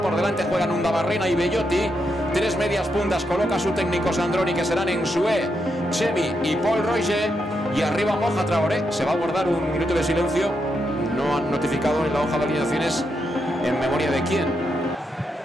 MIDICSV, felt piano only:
0, 0, Header, 1, 2, 480
1, 0, Start_track
1, 0, Tempo, 495868
1, 1043, Time_signature, 4, 2, 24, 8
1, 14470, End_track
2, 0, Start_track
2, 0, Title_t, "Felt piano"
2, 0, Program_c, 0, 0
2, 0, Control_c, 0, 64, 127
2, 0, Note_on_c, 0, 56, 73
2, 0, Note_on_c, 0, 63, 78
2, 0, Note_on_c, 0, 68, 75
2, 0, Note_on_c, 0, 72, 82
2, 82, Note_off_c, 0, 56, 0
2, 82, Note_on_c, 0, 56, 79
2, 150, Note_off_c, 0, 56, 0
2, 200, Note_off_c, 0, 72, 0
2, 200, Note_on_c, 0, 72, 74
2, 270, Note_off_c, 0, 72, 0
2, 321, Note_on_c, 0, 56, 65
2, 436, Note_off_c, 0, 56, 0
2, 440, Note_off_c, 0, 63, 0
2, 440, Note_on_c, 0, 63, 72
2, 555, Note_off_c, 0, 63, 0
2, 555, Note_on_c, 0, 56, 89
2, 673, Note_off_c, 0, 56, 0
2, 677, Note_off_c, 0, 68, 0
2, 677, Note_on_c, 0, 68, 77
2, 791, Note_on_c, 0, 56, 72
2, 794, Note_off_c, 0, 68, 0
2, 865, Note_off_c, 0, 56, 0
2, 917, Note_on_c, 0, 72, 82
2, 988, Note_off_c, 0, 72, 0
2, 1043, Note_on_c, 0, 53, 64
2, 1054, Control_c, 0, 64, 0
2, 1157, Note_off_c, 0, 53, 0
2, 1161, Note_on_c, 0, 61, 76
2, 1210, Control_c, 0, 64, 127
2, 1276, Note_off_c, 0, 61, 0
2, 1283, Note_on_c, 0, 53, 75
2, 1397, Note_off_c, 0, 53, 0
2, 1409, Note_on_c, 0, 63, 79
2, 1520, Note_off_c, 0, 63, 0
2, 1532, Note_on_c, 0, 53, 83
2, 1596, Note_off_c, 0, 53, 0
2, 1647, Note_on_c, 0, 65, 82
2, 1713, Note_off_c, 0, 65, 0
2, 1764, Note_on_c, 0, 53, 57
2, 1877, Note_off_c, 0, 53, 0
2, 1885, Note_on_c, 0, 61, 72
2, 1998, Note_off_c, 0, 61, 0
2, 2005, Note_on_c, 0, 53, 75
2, 2118, Note_off_c, 0, 53, 0
2, 2120, Note_on_c, 0, 63, 77
2, 2235, Note_off_c, 0, 63, 0
2, 2244, Note_on_c, 0, 65, 80
2, 2357, Note_off_c, 0, 65, 0
2, 2363, Note_on_c, 0, 61, 53
2, 2477, Note_off_c, 0, 61, 0
2, 2483, Note_on_c, 0, 73, 65
2, 2551, Note_off_c, 0, 73, 0
2, 2603, Note_on_c, 0, 65, 59
2, 2717, Note_off_c, 0, 65, 0
2, 2725, Note_on_c, 0, 61, 55
2, 2838, Note_off_c, 0, 61, 0
2, 2844, Note_on_c, 0, 56, 77
2, 2912, Note_off_c, 0, 56, 0
2, 2974, Control_c, 0, 64, 0
2, 2974, Note_on_c, 0, 53, 76
2, 3037, Note_off_c, 0, 53, 0
2, 3082, Note_on_c, 0, 65, 74
2, 3151, Note_off_c, 0, 65, 0
2, 3161, Control_c, 0, 64, 127
2, 3201, Note_on_c, 0, 53, 57
2, 3316, Note_off_c, 0, 53, 0
2, 3326, Note_on_c, 0, 58, 76
2, 3438, Note_off_c, 0, 58, 0
2, 3440, Note_on_c, 0, 53, 78
2, 3555, Note_off_c, 0, 53, 0
2, 3558, Note_on_c, 0, 63, 81
2, 3674, Note_off_c, 0, 63, 0
2, 3677, Note_on_c, 0, 53, 80
2, 3748, Note_off_c, 0, 53, 0
2, 3797, Note_on_c, 0, 65, 82
2, 3868, Note_off_c, 0, 65, 0
2, 3919, Note_on_c, 0, 53, 61
2, 4035, Note_off_c, 0, 53, 0
2, 4035, Note_on_c, 0, 58, 73
2, 4153, Note_off_c, 0, 58, 0
2, 4158, Note_on_c, 0, 53, 82
2, 4274, Note_off_c, 0, 53, 0
2, 4280, Note_on_c, 0, 63, 79
2, 4395, Note_off_c, 0, 63, 0
2, 4397, Note_on_c, 0, 53, 87
2, 4468, Note_off_c, 0, 53, 0
2, 4521, Note_on_c, 0, 65, 82
2, 4590, Note_off_c, 0, 65, 0
2, 4639, Note_on_c, 0, 53, 53
2, 4755, Note_off_c, 0, 53, 0
2, 4759, Note_on_c, 0, 58, 80
2, 4875, Note_off_c, 0, 58, 0
2, 4877, Note_on_c, 0, 53, 82
2, 4894, Control_c, 0, 64, 0
2, 4994, Note_off_c, 0, 53, 0
2, 5000, Note_on_c, 0, 63, 84
2, 5060, Control_c, 0, 64, 127
2, 5115, Note_off_c, 0, 63, 0
2, 5119, Note_on_c, 0, 53, 77
2, 5189, Note_off_c, 0, 53, 0
2, 5237, Note_on_c, 0, 65, 77
2, 5308, Note_off_c, 0, 65, 0
2, 5362, Note_on_c, 0, 53, 66
2, 5476, Note_off_c, 0, 53, 0
2, 5477, Note_on_c, 0, 60, 80
2, 5594, Note_off_c, 0, 60, 0
2, 5605, Note_on_c, 0, 53, 80
2, 5718, Note_off_c, 0, 53, 0
2, 5723, Note_on_c, 0, 63, 85
2, 5837, Note_off_c, 0, 63, 0
2, 5847, Note_on_c, 0, 53, 80
2, 5913, Note_off_c, 0, 53, 0
2, 5965, Note_on_c, 0, 65, 76
2, 6032, Note_off_c, 0, 65, 0
2, 6084, Note_on_c, 0, 53, 66
2, 6197, Note_off_c, 0, 53, 0
2, 6204, Note_on_c, 0, 60, 80
2, 6317, Note_off_c, 0, 60, 0
2, 6321, Note_on_c, 0, 53, 86
2, 6436, Note_off_c, 0, 53, 0
2, 6443, Note_on_c, 0, 63, 78
2, 6557, Note_off_c, 0, 63, 0
2, 6559, Note_on_c, 0, 53, 81
2, 6629, Note_off_c, 0, 53, 0
2, 6678, Note_on_c, 0, 65, 84
2, 6749, Note_off_c, 0, 65, 0
2, 6802, Note_on_c, 0, 56, 64
2, 6816, Control_c, 0, 64, 0
2, 6916, Note_off_c, 0, 56, 0
2, 6919, Note_on_c, 0, 63, 79
2, 7003, Control_c, 0, 64, 127
2, 7035, Note_off_c, 0, 63, 0
2, 7035, Note_on_c, 0, 56, 72
2, 7153, Note_off_c, 0, 56, 0
2, 7157, Note_on_c, 0, 68, 80
2, 7274, Note_off_c, 0, 68, 0
2, 7278, Note_on_c, 0, 56, 79
2, 7349, Note_off_c, 0, 56, 0
2, 7409, Note_on_c, 0, 72, 82
2, 7474, Note_off_c, 0, 72, 0
2, 7524, Note_on_c, 0, 56, 61
2, 7637, Note_off_c, 0, 56, 0
2, 7643, Note_on_c, 0, 63, 78
2, 7757, Note_off_c, 0, 63, 0
2, 7760, Note_on_c, 0, 56, 81
2, 7875, Note_off_c, 0, 56, 0
2, 7877, Note_on_c, 0, 68, 74
2, 7994, Note_off_c, 0, 68, 0
2, 7999, Note_on_c, 0, 56, 85
2, 8069, Note_off_c, 0, 56, 0
2, 8115, Note_on_c, 0, 72, 74
2, 8187, Note_off_c, 0, 72, 0
2, 8235, Note_on_c, 0, 56, 69
2, 8353, Note_off_c, 0, 56, 0
2, 8355, Note_on_c, 0, 63, 79
2, 8473, Note_off_c, 0, 63, 0
2, 8473, Note_on_c, 0, 56, 78
2, 8592, Note_off_c, 0, 56, 0
2, 8597, Note_on_c, 0, 68, 83
2, 8714, Note_off_c, 0, 68, 0
2, 8722, Note_on_c, 0, 53, 79
2, 8734, Control_c, 0, 64, 0
2, 8791, Note_off_c, 0, 53, 0
2, 8840, Note_on_c, 0, 65, 77
2, 8881, Control_c, 0, 64, 127
2, 8910, Note_off_c, 0, 65, 0
2, 8964, Note_on_c, 0, 53, 56
2, 9077, Note_off_c, 0, 53, 0
2, 9081, Note_on_c, 0, 61, 79
2, 9196, Note_off_c, 0, 61, 0
2, 9200, Note_on_c, 0, 53, 79
2, 9315, Note_off_c, 0, 53, 0
2, 9317, Note_on_c, 0, 63, 78
2, 9434, Note_off_c, 0, 63, 0
2, 9441, Note_on_c, 0, 53, 79
2, 9510, Note_off_c, 0, 53, 0
2, 9562, Note_on_c, 0, 65, 79
2, 9631, Note_off_c, 0, 65, 0
2, 9679, Note_on_c, 0, 53, 69
2, 9795, Note_off_c, 0, 53, 0
2, 9800, Note_on_c, 0, 61, 72
2, 9914, Note_on_c, 0, 63, 84
2, 9915, Note_off_c, 0, 61, 0
2, 10032, Note_off_c, 0, 63, 0
2, 10041, Note_on_c, 0, 61, 57
2, 10156, Note_off_c, 0, 61, 0
2, 10159, Note_on_c, 0, 68, 71
2, 10275, Note_off_c, 0, 68, 0
2, 10283, Note_on_c, 0, 61, 75
2, 10351, Note_off_c, 0, 61, 0
2, 10404, Note_on_c, 0, 56, 75
2, 10517, Note_off_c, 0, 56, 0
2, 10526, Note_on_c, 0, 63, 82
2, 10593, Note_off_c, 0, 63, 0
2, 10639, Note_on_c, 0, 53, 67
2, 10652, Control_c, 0, 64, 0
2, 10755, Note_off_c, 0, 53, 0
2, 10760, Note_on_c, 0, 58, 80
2, 10842, Control_c, 0, 64, 127
2, 10875, Note_off_c, 0, 58, 0
2, 10881, Note_on_c, 0, 53, 76
2, 10996, Note_off_c, 0, 53, 0
2, 11002, Note_on_c, 0, 63, 78
2, 11116, Note_off_c, 0, 63, 0
2, 11126, Note_on_c, 0, 58, 79
2, 11238, Note_off_c, 0, 58, 0
2, 11246, Note_on_c, 0, 65, 80
2, 11313, Note_off_c, 0, 65, 0
2, 11362, Note_on_c, 0, 53, 64
2, 11474, Note_on_c, 0, 58, 82
2, 11476, Note_off_c, 0, 53, 0
2, 11592, Note_off_c, 0, 58, 0
2, 11594, Note_on_c, 0, 53, 83
2, 11712, Note_off_c, 0, 53, 0
2, 11719, Note_on_c, 0, 63, 76
2, 11835, Note_off_c, 0, 63, 0
2, 11835, Note_on_c, 0, 58, 86
2, 11953, Note_off_c, 0, 58, 0
2, 11954, Note_on_c, 0, 65, 78
2, 12027, Note_off_c, 0, 65, 0
2, 12074, Note_on_c, 0, 53, 69
2, 12192, Note_off_c, 0, 53, 0
2, 12197, Note_on_c, 0, 58, 82
2, 12314, Note_off_c, 0, 58, 0
2, 12320, Note_on_c, 0, 53, 76
2, 12435, Note_off_c, 0, 53, 0
2, 12438, Note_on_c, 0, 63, 87
2, 12554, Note_off_c, 0, 63, 0
2, 12561, Note_on_c, 0, 60, 83
2, 12576, Control_c, 0, 64, 0
2, 12676, Note_off_c, 0, 60, 0
2, 12680, Note_on_c, 0, 65, 75
2, 12725, Control_c, 0, 64, 127
2, 12749, Note_off_c, 0, 65, 0
2, 12798, Note_on_c, 0, 53, 60
2, 12914, Note_off_c, 0, 53, 0
2, 12925, Note_on_c, 0, 60, 81
2, 13038, Note_off_c, 0, 60, 0
2, 13040, Note_on_c, 0, 53, 82
2, 13155, Note_off_c, 0, 53, 0
2, 13161, Note_on_c, 0, 63, 85
2, 13276, Note_off_c, 0, 63, 0
2, 13279, Note_on_c, 0, 60, 84
2, 13395, Note_off_c, 0, 60, 0
2, 13402, Note_on_c, 0, 65, 78
2, 13471, Note_off_c, 0, 65, 0
2, 13511, Note_on_c, 0, 53, 65
2, 13631, Note_off_c, 0, 53, 0
2, 13635, Note_on_c, 0, 60, 75
2, 13753, Note_off_c, 0, 60, 0
2, 13757, Note_on_c, 0, 53, 86
2, 13874, Note_off_c, 0, 53, 0
2, 13882, Note_on_c, 0, 63, 76
2, 13996, Note_off_c, 0, 63, 0
2, 14005, Note_on_c, 0, 60, 89
2, 14118, Note_off_c, 0, 60, 0
2, 14124, Note_on_c, 0, 65, 84
2, 14191, Note_off_c, 0, 65, 0
2, 14240, Note_on_c, 0, 53, 60
2, 14355, Note_off_c, 0, 53, 0
2, 14361, Note_on_c, 0, 60, 85
2, 14470, Note_off_c, 0, 60, 0
2, 14470, End_track
0, 0, End_of_file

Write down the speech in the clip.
Por delante juegan Undabarrena y Bellotti. Tres medias puntas coloca su técnico Sandroni que serán en Sue, Chemi y Paul Roige. Y arriba Moja Traoré. Se va a guardar un minuto de silencio. No han notificado en la hoja de alineaciones en memoria de quién.